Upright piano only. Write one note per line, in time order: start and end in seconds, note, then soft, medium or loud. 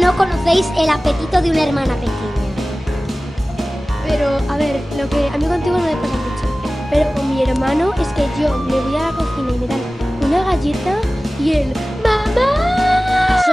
0.03 0.20 A#3 medium
0.03 0.19 D4 medium
0.03 0.20 F4 medium
0.03 0.20 G#4 loud
0.33 0.44 A#3 medium
0.33 0.44 D4 medium
0.33 0.44 F4 medium
0.33 0.44 G#4 medium
0.53 0.70 A#3 medium
0.53 0.70 D4 medium
0.53 0.70 F4 medium
0.53 0.70 A#4 medium
0.83 0.95 A#3 medium
0.83 0.95 D4 medium
0.83 0.95 F4 medium
0.83 0.95 G#4 medium
1.04 1.21 A#3 medium
1.04 1.21 D#4 medium
1.04 1.21 F#4 medium
1.04 1.21 A#4 medium
1.34 1.46 A#3 medium
1.34 1.46 D#4 medium
1.34 1.46 F#4 medium
1.34 1.46 A#4 medium
1.55 1.72 A#3 loud
1.55 1.72 D#4 loud
1.55 1.72 F#4 loud
1.55 1.72 A#4 loud
1.85 1.97 A#3 loud
1.85 1.97 D#4 loud
1.85 1.97 F#4 loud
1.85 1.97 A#4 loud
2.05 2.22 G#3 loud
2.05 2.23 C4 medium
2.05 2.23 D#4 loud
2.05 2.23 G#4 loud
2.35 2.47 G#3 medium
2.35 2.47 C4 medium
2.35 2.48 D#4 medium
2.35 2.48 G#4 medium
2.57 2.74 G#3 medium
2.57 2.74 C4 medium
2.57 2.74 D#4 medium
2.57 2.74 G#4 medium
2.86 3.25 G#3 medium
2.86 3.26 C#4 medium
2.86 3.25 F4 medium
2.86 3.26 G#4 loud
3.38 3.48 G#5 medium
3.48 3.58 F5 medium
3.58 3.73 D#5 medium
3.73 3.87 C#5 medium
3.88 3.98 C5 medium
3.98 4.23 C#5 medium
4.07 4.25 A#3 loud
4.07 4.25 D4 loud
4.07 4.26 F4 loud
4.07 4.26 G#4 loud
4.38 4.51 A#3 loud
4.38 4.51 D4 medium
4.38 4.51 F4 medium
4.38 4.51 G#4 loud
4.60 4.77 A#3 medium
4.60 4.77 D4 medium
4.60 4.77 F4 medium
4.60 4.77 G#4 loud
4.90 5.02 A#3 medium
4.90 5.02 D4 medium
4.90 5.02 F4 medium
4.90 5.03 G#4 loud
5.11 5.28 A#3 loud
5.11 5.28 D#4 medium
5.11 5.28 F#4 medium
5.11 5.28 A#4 loud
5.41 5.53 A#3 medium
5.41 5.53 D#4 medium
5.41 5.53 F#4 medium
5.41 5.53 A#4 medium
5.63 5.80 A#3 medium
5.63 5.80 D#4 medium
5.63 5.80 F#4 medium
5.63 5.80 A#4 loud
5.91 6.04 A#3 loud
5.91 6.04 D#4 medium
5.91 6.04 F#4 medium
5.91 6.04 A#4 loud
6.13 6.30 C4 medium
6.13 6.30 D#4 medium
6.13 6.30 G#4 medium
6.13 6.30 C5 loud
6.42 6.55 C4 medium
6.42 6.55 D#4 medium
6.42 6.55 G#4 medium
6.42 6.55 C5 medium
6.62 6.80 C4 medium
6.62 6.80 D#4 medium
6.62 6.81 G#4 medium
6.62 6.80 C5 medium
6.93 7.33 C#4 medium
6.93 7.33 F4 medium
6.93 7.33 G#4 medium
6.93 7.33 C#5 medium
7.45 7.57 C#4 medium
7.45 7.57 F4 medium
7.45 7.58 G#4 medium
7.45 7.57 C#5 medium
7.66 7.83 C#4 medium
7.66 7.83 F4 medium
7.66 7.83 G#4 medium
7.66 7.83 C#5 loud
7.95 8.08 C#4 medium
7.95 8.08 F4 medium
7.95 8.08 G#4 medium
7.95 8.08 C#5 loud
8.15 8.33 D4 loud
8.15 8.33 F4 medium
8.15 8.33 G#4 medium
8.15 8.34 A#4 medium
8.46 8.59 D4 medium
8.46 8.59 F4 medium
8.46 8.59 G#4 medium
8.46 8.59 A#4 medium
8.66 8.84 D4 medium
8.66 8.85 F4 medium
8.66 8.85 G#4 medium
8.66 8.85 A#4 medium
8.97 9.09 D4 medium
8.97 9.10 F4 medium
8.97 9.10 G#4 medium
8.97 9.10 A#4 medium
9.18 9.36 A#3 medium
9.18 9.36 D#4 medium
9.18 9.36 F#4 medium
9.18 9.36 A#4 medium
9.48 9.60 A#3 medium
9.48 9.60 D#4 medium
9.48 9.61 F#4 medium
9.48 9.61 A#4 medium
9.68 9.86 A#3 loud
9.68 9.86 D#4 loud
9.68 9.87 F#4 loud
9.68 9.87 A#4 loud
9.99 10.12 A#3 loud
9.99 10.12 D#4 loud
9.99 10.12 F#4 loud
9.99 10.12 A#4 loud
10.20 10.38 G#3 loud
10.20 10.38 C4 loud
10.20 10.38 D#4 loud
10.20 10.38 G#4 loud
10.51 10.63 G#3 medium
10.51 10.63 C4 medium
10.51 10.64 D#4 medium
10.51 10.64 G#4 loud
10.72 10.89 G#3 medium
10.72 10.90 C4 medium
10.72 10.90 D#4 medium
10.72 10.90 G#4 medium
11.02 11.42 G#3 medium
11.02 11.42 C#4 medium
11.02 11.42 F4 medium
11.02 11.42 G#4 loud
11.53 11.64 F4 medium
11.65 11.89 G#4 medium
11.91 12.05 A#4 medium
12.05 12.15 C5 medium
12.17 12.41 C#5 medium
12.27 12.43 A#3 loud
12.27 12.43 D4 loud
12.27 12.44 F4 loud
12.27 12.44 G#4 loud
12.57 12.68 A#3 loud
12.57 12.69 D4 medium
12.57 12.69 F4 medium
12.57 12.69 G#4 loud
12.78 12.94 A#3 medium
12.78 12.94 D4 medium
12.78 12.95 F4 medium
12.78 12.95 G#4 loud
13.07 13.19 A#3 medium
13.07 13.19 D4 medium
13.07 13.19 F4 medium
13.07 13.20 A#4 medium
13.28 13.42 A#3 medium
13.28 13.42 D#4 medium
13.28 13.42 F#4 medium
13.28 13.42 A#4 loud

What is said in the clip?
no conocéis el apetito de una hermana pequeña. Pero, a ver, lo que a mí contigo no me pasa mucho. Pero con mi hermano es que yo me voy a la cocina y me dan una galleta y él, ¡Mamá! Su